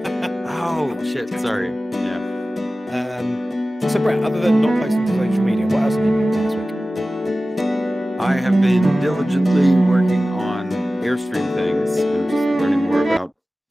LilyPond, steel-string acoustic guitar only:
\new Staff \with { instrumentName = "Steel-string acoustic guitar" } { \time 3/4 \key d \major \tempo 4 = 96 <g b d' fis'>4 <g b d' fis'>8 <b d' fis'>8 <g b d' fis'>4 | <g b d' fis'>4 <g b d' fis'>8 <b d' fis'>8 <g b d' fis'>8 <b d' fis'>8 | <d e a d' fis'>4 <e a d' fis'>8 <a d' fis'>8 <e a d' fis'>4 | <d e a d' fis'>4 <e a d' fis'>4 <e a d' fis'>8 <a d' fis'>8 |
<g b d' fis'>4 <g b d' fis'>8 <b d' fis'>8 <g b d' fis'>8 <b d' fis'>8 | <b d' fis'>4 <b d' fis'>8 <b d' fis'>8 <g b d' fis'>8 <b d' fis'>8 | <d e a d' fis'>4 <e a d' fis'>8 <a d' fis'>8 <e a fis'>8 <a d' fis'>8 | }